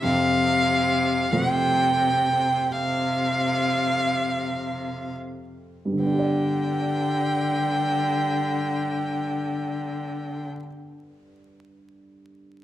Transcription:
0.03 F2 C3 F5
1.30 B2 F3 A3 C4 F#5
1.50 C3 G5
2.71 C3 F5
5.85 G2
5.92 D3
5.99 D3 B3 G5
6.06 D4
6.13 G4
6.19 D5

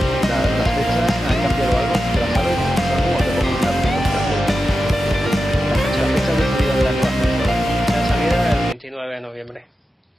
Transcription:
Already playing: C2 C3 G3 C4 G4 C5
0.01 C3 G3 C4 D#4, kick
0.22 C2 C3 G3 C4 D#4 C5 D#5, snare, open hi-hat
0.44 A1 C3 G3 C4 D#4, kick
0.65 A#1 A#2 F3 A#3 D4 F4 A#4 C5 F5, kick, open hi-hat
0.87 A#1 A#2 F3 A#3 D4
1.08 A#1 A#2 F3 A#3 D4 F5, snare, open hi-hat
1.12 A#4
1.28 A#1 A#2 F3 A#3 D4 A#4 F5, kick, snare
1.32 A#2
1.50 A#1 A#2 F3 A#3 D4, kick, open hi-hat
1.71 A#2 F3 A#3 D4, kick
1.93 A#1 A#2 F3 A#3 D4 A#4 F5, snare, open hi-hat
2.12 E1 A#2 F3 A#3 D4, kick
2.16 A#4 D5
2.33 F1 F2 C3 F3 A3 C4 G4 G5, kick, open hi-hat
2.38 C5
2.54 F1 F2 C3 F3 A3 C4
2.75 F1 F2 C3 F3 A3 C4 F5, snare, open hi-hat
2.81 C5
2.97 F2 C3 F3 A3 C4, kick
3.02 F2
3.18 F1 F2 C3 F3 A3 C4 D5, kick, open hi-hat
3.23 A4
3.40 F2 C3 F3 A3 C4 C5, kick
3.44 G4
3.61 F1 F2 C3 F3 A3 C4 F5, snare, open hi-hat
3.66 C5
3.83 F1 F2 C3 F3 A3 C4 D5 G5, kick
4.04 G1 G2 D3 G3 A#3 D4 A5, kick, crash
4.26 G1 G2 D3 G3 A#3 D4
4.31 C5 F5
4.47 G1 G2 D3 G3 A#3 D4 A#4 D5, snare, open hi-hat
4.67 G1 G2 D3 G3 A#3 D4, kick, snare
4.71 G2
4.89 G1 G2 D3 G3 A#3 D4 A#4 D5, kick, open hi-hat
5.10 G2 D3 G3 A#3 D4 A#4, kick
5.15 D5
5.24 F4 A#4
5.31 G1 G2 D3 G3 A#3 D4 A#4, snare, open hi-hat
5.37 D5
5.53 G1 G2 D3 G3 A#3 D4, kick
5.73 C2 C3 G3 C4 D#4 G4 C5, kick, open hi-hat
5.78 G4 D5
5.96 C2 C3 G3 C4 D#4
6.16 C2 C3 G3 C4 D#4, snare, open hi-hat
6.38 C3 G3 C4 D#4 G4 C5, kick
6.59 C2 C3 G3 C4 D#4 G4 C5, kick, open hi-hat
6.81 C3 G3 C4 D#4, kick
7.02 C2 C3 G3 C4 D#4 C5 D#5, snare, open hi-hat
7.23 C2 C3 G3 C4 D#4, kick
7.38 A#4 D5
7.42 A#1 A#2 D3 A#3 F4 A#4 C5, kick, open hi-hat
7.47 F3 A#3 D4 F5
7.66 A#1 A#2 D3 F3 A#3 D4
7.87 A#1 A#2 D3 F3 A#3 D4 A#4 F5, snare, open hi-hat
8.09 A#1 A#2 D3 F3 A#3 D4, kick
8.30 A#1 A#2 D3 F3 A#3 D4 A#4 F5, kick, open hi-hat
8.52 A#2 D3 F3 A#3 D4, kick

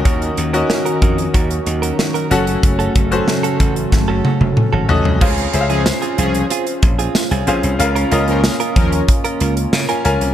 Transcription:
Already playing: D#3 C#4 D#4 F#4 A#4 D#5
0.05 D#2 C#4 F#4 A#4, kick, closed hi-hat
0.22 closed hi-hat
0.37 D#2, muted clean electric guitar stroke, closed hi-hat
0.53 C#4 F#4 A#4 D#5, closed hi-hat
0.70 muted clean electric guitar stroke, snare
0.85 C#4 F#4 A#4, closed hi-hat
1.02 F2 C#4 F#4 A#4, kick, closed hi-hat
1.18 muted clean electric guitar stroke, closed hi-hat
1.34 D#2 C#4 F#4 A#4, kick, closed hi-hat
1.50 muted clean electric guitar stroke, closed hi-hat
1.66 D#2, muted clean electric guitar stroke, closed hi-hat
1.82 C#4 F#4 A#4, closed hi-hat
1.99 muted clean electric guitar stroke, snare
2.14 C#4 F#4 A#4, closed hi-hat
2.30 F#1 C#3 F#3 A3 C#4 F#4 A4 F#5, closed hi-hat
2.47 muted clean electric guitar stroke, closed hi-hat
2.63 F#1, muted clean electric guitar stroke, kick, closed hi-hat
2.79 C#4 F#4 A4, closed hi-hat
2.95 F#1 C#4 F#4 A4, kick, closed hi-hat
3.11 C#4 F#4 A4 C5, muted clean electric guitar stroke, closed hi-hat
3.27 muted clean electric guitar stroke, snare
3.43 C#4 F#4 A4, closed hi-hat
3.59 A1 C#4 F#4 A4, kick, closed hi-hat
3.76 muted clean electric guitar stroke, closed hi-hat
3.92 G#1, muted clean electric guitar stroke, kick, snare
4.08 F#1 C#4 F#4 A4
4.24 C#4 F#4 A4, high tom
4.41 F#1, muted clean electric guitar stroke, high tom
4.57 muted clean electric guitar stroke, mid tom
4.73 G#1 C#4 F#4 A4
4.89 A1 C#4 F#4 A4 D#5, floor tom
5.05 C2, muted clean electric guitar stroke, floor tom
5.21 C#2 C#3 C4 C#4 F4 G#4 C5 F5, kick, crash
5.38 closed hi-hat
5.53 C#2 C#4 G#4 C5 E5, closed hi-hat
5.61 F5
5.70 F3 C4 C#4 F4 G#4, closed hi-hat
5.86 muted clean electric guitar stroke, snare, tambourine
6.02 C4 F4 G#4, closed hi-hat
6.18 C2 F3 C4 C#4 F4 G#4, closed hi-hat
6.34 muted clean electric guitar stroke, closed hi-hat
6.50 C4 F4 G#4, closed hi-hat
6.67 muted clean electric guitar stroke, closed hi-hat
6.83 A#1, muted clean electric guitar stroke, kick, closed hi-hat
6.99 C4 F4 G#4, closed hi-hat
7.15 muted clean electric guitar stroke, snare, tambourine
7.31 C2 C4 F4 G#4, closed hi-hat
7.47 A#1 C4 C#4 F4 G#4 C5 F5, closed hi-hat
7.63 C2, muted clean electric guitar stroke, closed hi-hat
7.79 C#2 C#3 A#3 C#4 F4 A#4 F5, muted clean electric guitar stroke, closed hi-hat
7.96 C#4 F4 A#4, closed hi-hat
8.11 C#2 C#4 F4 A#4 D#5, closed hi-hat
8.28 F3 C#4 A#4, muted clean electric guitar stroke, closed hi-hat
8.44 muted clean electric guitar stroke, snare, tambourine
8.60 C#4 F4 A#4, closed hi-hat
8.76 D#2 F3 C#4 F4 A#4, kick, closed hi-hat
8.92 muted clean electric guitar stroke, closed hi-hat
9.08 muted clean electric guitar stroke, kick, closed hi-hat
9.24 C#4 F4 A#4, closed hi-hat
9.40 C#2 C#4 F4 A#4, closed hi-hat
9.57 muted clean electric guitar stroke, closed hi-hat
9.73 C#3 F5, muted clean electric guitar stroke, snare, tambourine
9.89 C#4 F4 A#4 G#5, closed hi-hat
10.05 C#2 C#4 F4 A#4 G#5 A#5, closed hi-hat
10.21 C2, muted clean electric guitar stroke, closed hi-hat

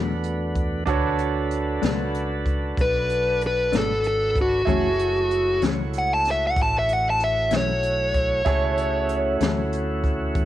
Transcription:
Already playing: E2 B2 F#3 A3 D4 F#4 A4 B4 C#5
0.24 closed hi-hat
0.55 kick, closed hi-hat
0.85 D2 D4 F#4 A4 B4 C#5, kick, closed hi-hat
1.19 closed hi-hat
1.51 closed hi-hat
1.82 C#2 B2 F#3 A3 D4, snare, closed hi-hat
2.14 closed hi-hat
2.46 kick, closed hi-hat
2.77 B1 B4, kick, closed hi-hat
3.09 closed hi-hat
3.41 closed hi-hat
3.47 B4
3.72 G#1 B2 F#3 A3 D4, snare, closed hi-hat
3.77 A4
4.04 A4, closed hi-hat
4.36 kick, closed hi-hat
4.41 F#4
4.65 F#1 F#2 E3 A3 C#4 E4 F#4 G#4 A4 C#5, kick, closed hi-hat
4.99 closed hi-hat
5.31 closed hi-hat
5.62 C#2 F#2 E3 A3 C#4, snare, closed hi-hat
5.93 closed hi-hat
5.99 F#5
6.14 A5
6.25 snare, closed hi-hat
6.31 E5
6.47 F#5
6.57 A1, kick, closed hi-hat
6.63 A5
6.79 E5
6.89 closed hi-hat
6.93 F#5
7.10 A5
7.20 closed hi-hat
7.24 E5
7.51 B1 F#2 E3 A3 C#4, snare, closed hi-hat
7.57 C#5
7.83 closed hi-hat
8.14 kick, closed hi-hat
8.45 C#2 A3 C#4 E4 F#4 G#4 A4 C#5, kick, closed hi-hat
8.77 closed hi-hat
9.09 closed hi-hat
9.40 D2 F#2 E3 A3 C#4, snare, closed hi-hat
9.73 closed hi-hat
10.04 kick, closed hi-hat
10.35 E2, kick, closed hi-hat

